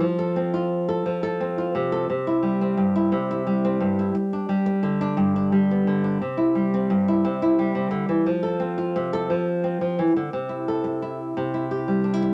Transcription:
\new Staff \with { instrumentName = "Nylon-string guitar" } { \time 12/8 \key c \major \tempo 4. = 117 << { r8 a'4 f'4 a'4 a'4 f'4 a'8 | r8 e'4 c'4 e'4 e'4 c'4 e'8 | r8 d'2 d'4 d'4 b4 d'8 | r8 e'4 c'4 e'4 e'2~ e'8 |
r8 a'4 f'4 a'4 r2 r8 | r8 e'8 a'4 e'4. e'8 g'4 d'16 e'8. | } \\ { f4 c'2 f4 c'4 c4 | c4 g4 g,4 c4 g4 g,4 | r4 g4 d4 g,4 g4 d4 | c4 g4 g,4 c4 g8 c8 d8 e8 |
f4 c'4 c4 f4 c'8 f8 e8 d8 | c2. c4. g4. | } >> }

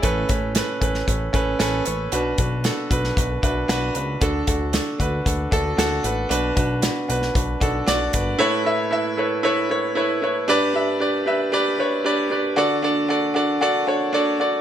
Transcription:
<<
  \new Staff \with { instrumentName = "Upright piano" } { \time 4/4 \key a \mixolydian \tempo 4 = 115 <cis' a' b'>8 <cis' a' b'>8 <cis' a' b'>8 <cis' a' b'>8 <cis' a' b'>8 <cis' a' b'>8 <cis' a' b'>8 <cis' a' cis''>8 | <d' fis' b'>8 <d' fis' b'>8 <d' fis' a'>8 <d' fis' b'>8 <d' fis' b'>8 <d' fis' b' e''>8 <d' fis' b' fis''>8 <d' fis' b' b''>8 | <d' fis' a'>8 <d' fis' a'>8 <d' fis' a'>8 <d' fis' b'>8 <d' fis' a'>8 <d' fis' a'>8 <d' fis' a'>8 <d' fis' b'>8 | <d' fis' b'>8 <d' fis' b'>8 <d' fis' b'>8 <d' fis' b'>8 <d' fis' b'>8 <d' fis' a'>8 <d' fis' d''>8 <d' fis' b'>8 |
<e' a' b' cis''>8 <e' a' b' e''>8 <e' a' b' e''>8 <e' a' b' cis''>8 <e' a' b' cis''>8 <e' a' b' cis''>8 <e' a' b' cis''>8 <e' a' b' cis''>8 | <d' g' b' d''>8 <d' g' b' e''>8 <d' g' b' d''>8 <d' g' b' e''>8 <d' g' b' d''>8 <d' g' b' cis''>8 <d' g' b' d''>8 <d' g' b' d''>8 | <d' fis' a' d''>8 <d' fis' a' d''>8 <d' fis' a' d''>8 <d' fis' a' d''>8 <d' fis' a' d''>8 <d' fis' a' cis''>8 <d' fis' a' d''>8 <d' fis' a' d''>8 | }
  \new Staff \with { instrumentName = "Upright piano" } { \clef bass \time 4/4 \key a \mixolydian a,4. r2 r8 | b,4. r2 r8 | d4. r2 r8 | b,4. r2 r8 |
a,4. r2 r8 | g,4. r2 r8 | d4. r2 r8 | }
  \new Staff \with { instrumentName = "Analog synth bass" } { \clef bass \time 4/4 \key a \mixolydian a,,8 a,,8. r16 a,,8 a,,8 a,,8 a,,8 a,,8 | b,,8 b,,8. r16 b,,8 b,,8 b,,8 b,,8 cis,8 | d,8 d,8. r16 d,8 d,8 d,8 d,8 a,,8 | b,,8 b,,8. r16 b,,8 b,,8 b,,8 b,,8 g,,8 |
r1 | r1 | r1 | }
  \new DrumStaff \with { instrumentName = "Drums" } \drummode { \time 4/4 <hh bd>8 <hh bd>8 <hh sn>8 <hh bd>16 sn16 <hh bd>8 <hh bd>8 <hh sn>8 hh8 | hh8 <hh bd>8 <hh sn>8 <hh bd>16 sn16 <hh bd>8 <hh bd>8 <hh sn>8 hh8 | <hh bd>8 <hh bd>8 <hh sn>8 <hh bd>8 <hh bd>8 <hh bd>8 <hh sn>8 hh8 | hh8 <hh bd>8 <hh sn>8 hh16 sn16 <hh bd>8 <hh bd>8 <hh sn>8 <hh bd>8 |
r4 r4 r4 r4 | r4 r4 r4 r4 | r4 r4 r4 r4 | }
>>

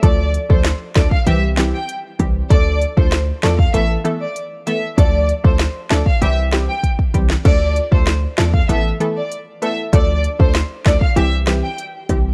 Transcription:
<<
  \new Staff \with { instrumentName = "Violin section" } { \time 4/4 \key d \dorian \tempo 4 = 97 d''8 r16 c''16 r8 d''16 f''16 e''16 r8 g''16 r4 | d''8 r16 c''16 r8 d''16 f''16 e''16 r8 d''16 r8 e''16 r16 | d''8 r16 c''16 r8 d''16 f''16 e''16 r8 g''16 r4 | d''8 r16 c''16 r8 d''16 f''16 e''16 r8 d''16 r8 e''16 r16 |
d''8 r16 c''16 r8 d''16 f''16 e''16 r8 g''16 r4 | }
  \new Staff \with { instrumentName = "Synth stab" } { \time 4/4 \key d \dorian <f a d' a'>8. <f a d' a'>16 r8 <f a d' a'>16 r16 <e g c' g'>8 <e g c' g'>16 r8. <e g c' g'>8 | <f a d' a'>8. <f a d' a'>16 r8 <f a d' a'>16 r16 <e a b a'>8 <e a b a'>16 r8. <e a b a'>8 | <f a d' a'>8. <f a d' a'>16 r8 <f a d' a'>16 r16 <e g c' g'>8 <e g c' g'>16 r8. <e g c' g'>8 | <f a d' a'>8. <f a d' a'>16 r8 <f a d' a'>16 r16 <e a b a'>8 <e a b a'>16 r8. <e a b a'>8 |
<f a d' a'>8. <f a d' a'>16 r8 <f a d' a'>16 r16 <e g c' g'>8 <e g c' g'>16 r8. <e g c' g'>8 | }
  \new Staff \with { instrumentName = "808-style bass" } { \clef bass \time 4/4 \key d \dorian d,8. d,8 r16 d,16 r16 c,4 r8 c,8 | d,8. d,8. e,8 a,,8 r4. | d,8. d,8 r16 d,16 r16 c,4 r8 c,8 | d,8. d,8. e,8 a,,8 r4. |
d,8. d,8 r16 d,16 r16 c,4 r8 c,8 | }
  \new DrumStaff \with { instrumentName = "Drums" } \drummode { \time 4/4 <hh bd>8 hh16 bd16 <hh ss sn>8 <hh bd ss sn>16 bd16 hh8 <hh ss sn>8 hh8 <hh bd>8 | <hh bd>8 hh16 bd16 <hh ss sn>8 <hh ss sn>16 bd16 hh8 hh8 hh8 hh8 | <hh bd>8 hh16 bd16 <hh ss sn>8 <hh ss sn>16 bd16 hh8 <hh ss sn>8 <hh bd>16 bd16 <hh bd>16 sn16 | <cymc bd>8 hh16 bd16 <hh ss sn>8 <hh ss sn>16 bd16 hh8 hh8 hh8 hh8 |
<hh bd>8 hh16 bd16 <hh ss sn>8 <hh bd ss sn>16 bd16 hh8 <hh ss sn>8 hh8 <hh bd>8 | }
>>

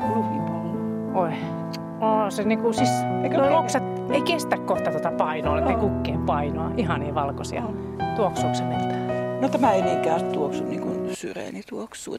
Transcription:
<<
  \new Staff \with { instrumentName = "Grand piano" } { \time 4/4 \key e \minor \tempo 4 = 87 << { a''2.~ a''8 r8 | fis''4 fis''4 b'4 dis''4 | e''2. r8 g''8 | \key b \phrygian fis''8 fis''8 dis''8. e''16 fis''2 | } \\ { c''2.~ c''8 r8 | dis''2 dis'2 | g'2. r4 | dis''2 dis''2 | } >> }
  \new Staff \with { instrumentName = "Grand piano" } { \clef bass \time 4/4 \key e \minor a,8 e8 a8 c'8 e4 c'8 a8 | b,8 fis8 b8 fis8 b4 fis8 b8 | e,8 b,8 e8 g8 b,4 g8 e8 | \key b \phrygian b,8 fis8 b8 fis8 fis'8 fis8 dis'8 fis8 | }
>>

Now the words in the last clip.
Lumipallo. Oi, Oh, se niinku, siis, Eikö oksat ei kestä kohta tuota painoa, oh. kukkien painoa. Ihan niin valkoisia. On. Tuoksuuko se miltä? No tämä ei niinkään tuoksu niin kuin syreeni tuoksuu.